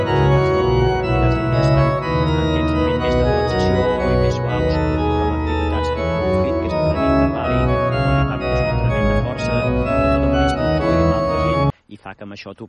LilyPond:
<<
  \new Staff \with { instrumentName = "Pipe organ" } { \time 4/4 \key b \major \tempo 4 = 61 << { ais'16 cis''8 fis''16 e''8 dis''16 cis''16 b'16 ais'8 b'16 dis''4 | cis''8 b'16 a'16 gis'8 a'16 b'16 cis''8. dis''16 e''8 dis''16 cis''16 | eis''8 dis''8 cis''8 dis''8 e''8 fis''16 dis''16 cis''4 | } \\ { fis'4 e'4 dis'4 fis'16 gis'16 ais'16 b'16 | r1 | r1 | } >> }
  \new Staff \with { instrumentName = "Pipe organ" } { \clef bass \time 4/4 \key b \major <cis, cis>8 <ais,, ais,>8 <b,, b,>8 <cis, cis>8 <dis, dis>4 <b,, b,>8 <fis, fis>8 | <b,, b,>8 <dis, dis>4. <e, e>16 <fis, fis>16 <e, e>16 <dis, dis>16 <cis, cis>8 <b,, b,>8 | <cis, cis>8 <b,, b,>16 <ais,, ais,>16 <gis,, gis,>8 <ais,, ais,>16 <b,, b,>16 <cis, cis>8. <dis, dis>16 <e, e>8 <dis, dis>16 <cis, cis>16 | }
>>